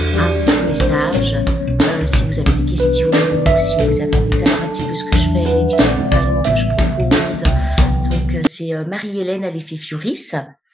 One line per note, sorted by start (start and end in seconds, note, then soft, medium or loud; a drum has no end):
0.00 0.48 E2 medium
0.00 0.44 G3 soft
0.00 0.44 D4 soft
0.00 0.44 F#4 medium
0.00 0.11 A4 medium
0.13 0.49 G4 medium
0.13 0.76 D5 medium
0.13 closed hi-hat medium
0.13 high conga medium
0.46 0.80 A#1 medium
0.46 1.10 G#3 medium
0.46 1.10 C4 medium
0.46 1.10 D4 medium
0.46 0.82 A#4 medium
0.46 snare loud
0.46 closed hi-hat medium
0.67 low conga medium
0.80 1.07 C2 medium
0.80 1.12 C5 medium
0.80 kick medium
0.80 closed hi-hat medium
0.80 muted conga soft
0.80 high conga medium
1.12 1.42 A1 loud
1.12 1.59 G3 medium
1.12 1.60 B3 soft
1.12 1.60 C#4 medium
1.12 2.10 C#5 medium
1.12 closed hi-hat medium
1.12 muted conga soft
1.12 low conga medium
1.47 muted fingered electric bass stroke soft
1.47 kick medium
1.47 closed hi-hat medium
1.47 muted conga soft
1.47 high conga medium
1.67 1.78 B1 medium
1.79 snare loud
1.79 closed hi-hat medium
1.79 high conga medium
2.01 2.12 C#2 medium
2.12 2.41 A1 medium
2.12 kick medium
2.12 closed hi-hat medium
2.12 muted conga soft
2.12 low conga medium
2.45 3.01 C2 loud
2.45 2.92 E3 soft
2.45 2.93 F#3 soft
2.45 2.93 B3 soft
2.45 2.93 D4 medium
2.45 kick loud
2.45 closed hi-hat medium
2.78 3.14 B4 medium
2.78 closed hi-hat medium
2.78 high conga medium
3.12 3.44 D5 medium
3.12 snare loud
3.12 closed hi-hat loud
3.31 muted fingered electric bass stroke soft
3.31 low conga medium
3.45 3.73 G1 medium
3.45 3.81 E5 loud
3.45 kick medium
3.45 closed hi-hat medium
3.45 muted conga soft
3.45 high conga medium
3.78 3.96 B1 medium
3.78 4.75 F#3 medium
3.78 4.75 A3 soft
3.78 4.76 D4 medium
3.78 4.75 A4 medium
3.78 closed hi-hat medium
3.78 low conga medium
3.99 muted fingered electric bass stroke soft
4.12 4.40 A1 medium
4.12 kick medium
4.12 closed hi-hat medium
4.12 muted conga soft
4.12 high conga medium
4.32 kick medium
4.45 5.42 A5 medium
4.45 snare loud
4.45 closed hi-hat medium
4.45 high conga medium
4.79 closed hi-hat medium
4.79 low conga medium
5.12 5.67 E2 loud
5.12 5.75 F#3 medium
5.12 5.75 G3 soft
5.12 5.76 D4 medium
5.12 6.08 E5 medium
5.12 kick loud
5.12 closed hi-hat medium
5.45 5.74 B4 medium
5.45 6.08 F#5 medium
5.45 closed hi-hat medium
5.45 muted conga soft
5.45 high conga medium
5.73 5.79 E5 medium
5.78 5.95 A#1 medium
5.78 6.25 D3 medium
5.78 6.26 G#3 medium
5.78 6.26 C4 medium
5.78 6.10 D5 loud
5.78 snare loud
5.78 closed hi-hat medium
5.98 muted fingered electric bass stroke soft
5.98 low conga medium
6.12 6.39 C2 medium
6.12 6.46 D5 loud
6.12 kick medium
6.12 closed hi-hat medium
6.12 high conga medium
6.44 6.73 A1 loud
6.44 6.92 C#3 medium
6.44 6.92 G3 soft
6.44 6.93 B3 medium
6.44 7.41 E5 medium
6.44 closed hi-hat medium
6.44 low conga medium
6.78 muted fingered electric bass stroke medium
6.78 kick medium
6.78 snare soft
6.78 closed hi-hat medium
6.78 muted conga soft
6.78 high conga medium
7.00 7.10 B1 medium
7.11 snare loud
7.11 closed hi-hat medium
7.11 muted conga soft
7.11 high conga medium
7.33 muted fingered electric bass stroke soft
7.45 7.72 C#2 loud
7.45 8.07 G5 medium
7.45 kick loud
7.45 closed hi-hat medium
7.45 low conga medium
7.78 8.32 C2 loud
7.78 8.47 D3 medium
7.78 8.47 E3 soft
7.78 8.47 F#3 soft
7.78 8.47 B3 medium
7.78 kick loud
7.78 closed hi-hat medium
7.78 muted conga soft
8.11 closed hi-hat medium
8.11 high conga medium
8.44 closed hi-hat loud